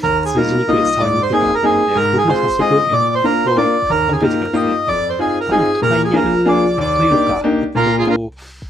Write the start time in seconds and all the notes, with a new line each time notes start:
0.03 D#2 A#4
0.25 G#4
0.35 G3 A#3 D#4 F4 A#4
0.68 G3 A#3 D#4 F4 D#5
1.00 G#2 D5
1.22 C5
1.32 A#3 C4 D#4 G#4
1.55 A#4
1.63 A#3 C4 D#4 G#4
1.95 G#2 A#4
2.18 G#4
2.27 G#3 C4 F4 G#4 C5
2.59 G#3 C4 F4 G#4 D#5
2.92 A#2 D5
3.15 C5
3.24 A#3 D4 F4 A#4
3.47 C5
3.56 A#3 D4 F4 A#4 D5
3.90 D#2 A#4
4.12 G#4
4.21 A#3 D#4 F4 G4 A#4
4.53 A#3 D#4 F4 G4 D#5
4.88 F2 D5
5.09 C5
5.19 C4 D#4 F4 G#4
5.41 A#4
5.51 C4 D#4 F4 G#4
5.82 A#2 A#4
6.05 G#4
6.13 A#3 D4 F4 G#4 A#4
6.45 A#3 D4 F4 G#4 D5
6.78 D#2 D5
7.11 A#3 D4 D#4 G4
7.44 A#3 D4 D#4 G4
7.75 A#2 F4 A#4
7.99 F4 G#4
8.07 A#3 D4 F4 A#4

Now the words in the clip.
通じにくい、伝わりにくいかなと思うんで、僕も早速、えっと、ホームページからですね、えー多分トライアルというか、えっと、